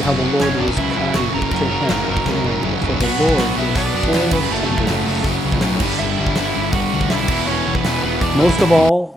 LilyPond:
<<
  \new Staff \with { instrumentName = "Overdriven electric guitar" } { \time 4/4 \key fis \phrygian \tempo 4 = 161 r4 <cis' cis''>8 <d' d''>8 <e' e''>8 <e' e''>8 <fis' fis''>8 <ais' ais''>8~ | <ais' ais''>2. r4 | <fis' fis''>4. <e' e''>8 <d' d''>4. <b b'>8 | <a a'>2 r2 |
<e' e''>2 <fis' fis''>4 <e' e''>4 | <cis' cis''>8. <b b'>8. <b b'>8 <d' d''>8 <e' e''>4 r8 | }
  \new Staff \with { instrumentName = "Distorted electric guitar" } { \clef bass \time 4/4 \key fis \phrygian <fis, cis fis>8 <fis, cis fis>8 <fis, cis fis>8 <fis, cis fis>8 <fis, cis fis>8 <fis, cis fis>8 <fis, cis fis>8 <fis, cis fis>8 | <fis, cis fis>8 <fis, cis fis>8 <fis, cis fis>8 <fis, cis fis>8 <fis, cis fis>8 <fis, cis fis>8 <fis, cis fis>8 <fis, cis fis>8 | <b, fis b>8 <b, fis b>8 <b, fis b>8 <b, fis b>8 <b, fis b>8 <b, fis b>8 <b, fis b>8 <fis, cis fis>8 | <fis, cis fis>8 <fis, cis fis>8 <fis, cis fis>8 <fis, cis fis>8 <fis, cis fis>8 <fis, cis fis>8 <fis, cis fis>8 <g, d g>8 |
<g, d g>8 <g, d g>8 <g, d g>8 <g, d g>8 <g, d g>8 <g, d g>8 <g, d g>8 <e, b, e>8 | <e, b, e>8 <e, b, e>8 <e, b, e>8 <e, b, e>8 <e, b, e>8 <e, b, e>8 <e, b, e>8 <e, b, e>8 | }
  \new Staff \with { instrumentName = "Distorted electric guitar" } { \clef bass \time 4/4 \key fis \phrygian <fis, cis fis>8 <fis, cis fis>8 <fis, cis fis>8 <fis, cis fis>8 <fis, cis fis>8 <fis, cis fis>8 <fis, cis fis>8 <fis, cis fis>8 | <fis, cis fis>8 <fis, cis fis>8 <fis, cis fis>8 <fis, cis fis>8 <fis, cis fis>8 <fis, cis fis>8 <fis, cis fis>8 <fis, cis fis>8 | <b, fis b>8 <b, fis b>8 <b, fis b>8 <b, fis b>8 <b, fis b>8 <b, fis b>8 <b, fis b>8 <fis, cis fis>8 | <fis, cis fis>8 <fis, cis fis>8 <fis, cis fis>8 <fis, cis fis>8 <fis, cis fis>8 <fis, cis fis>8 <fis, cis fis>8 <g, d g>8 |
<g, d g>8 <g, d g>8 <g, d g>8 <g, d g>8 <g, d g>8 <g, d g>8 <g, d g>8 <e, b, e>8 | <e, b, e>8 <e, b, e>8 <e, b, e>8 <e, b, e>8 <e, b, e>8 <e, b, e>8 <e, b, e>8 <e, b, e>8 | }
  \new Staff \with { instrumentName = "Picked electric bass" } { \clef bass \time 4/4 \key fis \phrygian fis,,4 fis,,8 fis,,8 cis,8 fis,,8 fis,,8 fis,,8 | fis,,4 fis,,8 fis,,8 cis,8 fis,,8 fis,,8 fis,,8 | b,,8 b,,8 b,,8 b,,8 b,,8 fis,8 e,8 fis,,8 | fis,,8 fis,,8 fis,,8 fis,,8 fis,,8 cis,8 b,,8 g,,8 |
g,,8 g,,8 g,,8 g,,8 g,,8 d,8 b,,8 e,,8 | e,,8 e,,8 e,,8 e,,8 e,,8 b,,8 a,,8 e,8 | }
  \new DrumStaff \with { instrumentName = "Drums" } \drummode { \time 4/4 cymc4 <cymc sn>8. bd16 <cymc bd>4 <cymc sn>8. bd16 | <cymc bd>4 <cymc sn>8. bd16 <bd sn>8 tommh8 toml8 tomfh8 | <cymc bd>8. bd16 <hho sn>4 <hho bd>8. bd16 <hho sn>8 <cymc bd>8 | r8. bd16 <hho sn>4 <hho bd>8. bd16 <hho sn>8 <cymc bd>8 |
r8. bd16 <hho sn>4 <hho bd>8. bd16 <hho sn>8 <cymc bd>8 | r8. bd16 <hho sn>4 <hho bd>8. bd16 <hho sn>4 | }
>>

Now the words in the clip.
how the Lord was kind to him at the end, for the Lord is full of tenderness and mercy. Most of all,